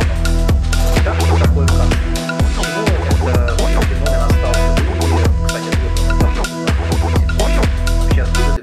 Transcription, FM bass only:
0.01 E1
0.49 E1
1.44 E2
1.68 E1
3.35 E1
3.82 E1
4.30 E1
5.25 E1
5.73 E1
7.16 E1
7.63 E1
8.11 E1

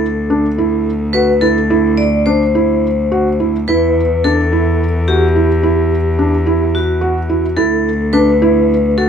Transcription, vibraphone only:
Already playing: A4
1.13 B4
1.41 A4
1.97 D5
2.26 C5
3.68 B4
4.24 A4
5.08 G4
6.75 F#4
7.56 A4
8.13 B4
8.98 A4

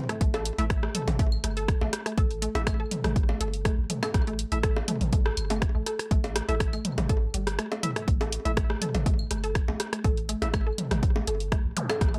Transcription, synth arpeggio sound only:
0.09 A3
0.21 A3
0.34 A4
0.59 A3
0.83 A3
0.95 A4
1.19 A3
1.44 A3
1.57 A4
1.81 A3
2.06 A3
2.18 A4
2.42 A3
2.67 A3
2.80 A4
3.04 A3
3.29 A3
3.41 A4
3.65 A3
3.90 A3
4.03 A4
4.27 A3
4.52 A3
4.64 A4
4.88 A3
5.13 A3
5.26 A4
5.50 A3
5.75 A3
5.86 A4
6.11 A3
6.36 A3
6.49 A4
6.73 A3
6.98 A3
7.10 A4
7.34 G3
7.59 A3
7.72 A3
7.96 A3
8.08 A3
8.21 A4
8.45 A3
8.70 A3
8.82 A4
9.06 A3
9.31 A3
9.44 A4
9.68 A3
9.93 A3
10.04 A4
10.29 A3
10.54 A3
10.67 A4
10.91 A3
11.16 A3
11.27 A4
11.52 A3
11.77 A3
11.90 A4
12.14 A3

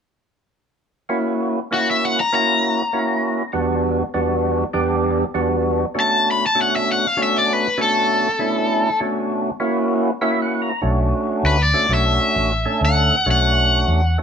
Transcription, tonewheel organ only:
1.09 A#3 C#4 E4 F#4
1.71 A#3 C#4 E4 F#4
2.33 A#3 C#4 E4 F#4
2.93 A#3 C#4 E4 F#4
3.53 E2 G3 B3 D4 F#4
4.14 E2 G3 B3 D4 F#4
4.73 E2 G3 B3 D4 G4
5.34 E2 G3 B3 D4 F#4
5.94 B2 A3 C#4 D4 F#4
6.55 B2 A3 C#4 D4 F#4
7.17 B2 A3 C#4 D4 F#4
7.78 B2 A3 C#4 D4 F#4
8.39 B2 A3 C#4 D4 E4
9.00 B2 A3 C#4 D4 F#4
9.60 A#3 C#4 E4 F#4
10.21 A#3 C#4 E4 F#4 E5
10.42 F#5
10.62 A#5
10.81 A3 C#4 D4 F#4
11.74 A3 C#4 D4 F#4
11.90 A3 C#4 D4 F#4
12.65 A3 C#4 D4 A4
13.26 A3 C#4 D4 F#4
14.18 A3 C#4 D4 F#4

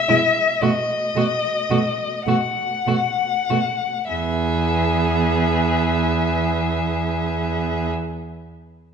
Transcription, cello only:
0.09 B2
0.62 B2
1.15 B2
1.70 B2
2.27 B2
2.87 B2
3.50 B2
4.10 E2

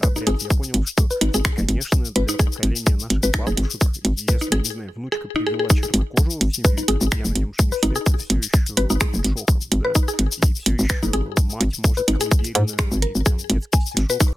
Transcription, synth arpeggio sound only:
0.03 B4
0.16 D#4
0.27 G#4
1.11 B4
1.21 D#4
1.34 G#4
2.16 B4
2.29 D#4
2.39 G#4
3.23 B4
3.34 D#4
3.47 G#4
4.28 B4
4.41 D#4
4.52 G#4
5.12 G#4
5.36 D#4
5.47 G#4
5.59 G#4
5.70 D#4
5.83 G#4
6.65 B4
6.77 D#4
6.88 G#4
7.72 B4
7.83 D#4
7.96 G#4
8.77 B4
8.90 D#4
9.01 G#4
9.85 B4
9.95 D#4
10.08 G#4
10.90 B4
11.03 D#4
11.13 G#4
11.97 B4
12.08 D#4
12.21 G#4
12.55 G#4
12.79 G#4
13.02 A#4
13.26 G#4
13.73 G#5
14.10 B4
14.20 D#4

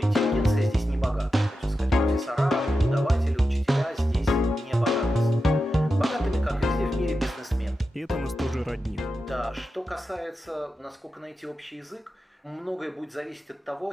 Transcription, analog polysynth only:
0.15 A#3 D#4 F4 G#4 C5
1.92 C4 D#4 F4 G#4 C#5
2.50 C3 D#4 F4 G#4 C#5
4.27 A#3 C#4 F4 G#4 C#5
4.86 A#3 C#4 F4 G#4 C#5
5.45 A#3 C#4 D#4 G4 C#5
6.62 A#3 F4 G#4 C5
8.09 A#3 F4 G#4 C5
8.98 A#3 F4 G#4 C5
10.45 A#3 F4 G#4 C5
10.75 G4 D#5
10.91 G#4 F5
11.04 C5 G#5
11.21 A#5

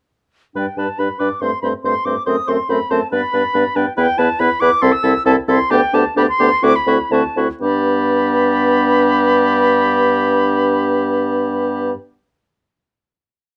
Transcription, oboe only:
0.56 B4
0.79 B4
0.99 B4
1.19 B4
1.42 C5
1.63 C5
1.85 C5
2.06 C5
2.26 C5
2.47 C5
2.69 C5
2.90 C5
3.12 B4
3.33 B4
3.54 B4
3.76 B4
3.97 B4
4.19 B4
4.40 B4
4.62 B4
4.82 A4
5.03 A4
5.26 A4
5.48 A4
5.70 G4
5.94 G4
6.17 G4
6.40 G4
6.63 F#4
6.88 F#4
7.13 F#4
7.37 F#4
7.62 G4

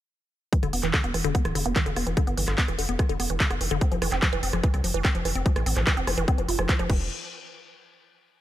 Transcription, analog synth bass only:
0.63 E1
0.73 E1
0.83 E1
1.04 E1
1.14 E1
1.24 E1
1.45 D1
1.55 E1
1.66 E1
1.86 E1
1.96 E1
2.07 E1
2.27 G1
2.38 G1
2.48 G1
2.68 E1
2.79 E1
2.89 E1
3.09 E1
3.20 E1
3.30 E1
3.50 F1
3.61 F1
3.71 F1
3.92 F1
4.02 F1
4.12 F1
4.33 F1
4.43 F1
4.53 F1
4.74 C2
4.84 F1
4.94 F1
5.15 F1
5.25 F1
5.35 F1
5.56 A1
5.66 A1
5.77 A1
5.97 F1
6.07 F1
6.18 F1
6.38 F1
6.48 F1
6.59 F1
6.79 F1
6.90 E1

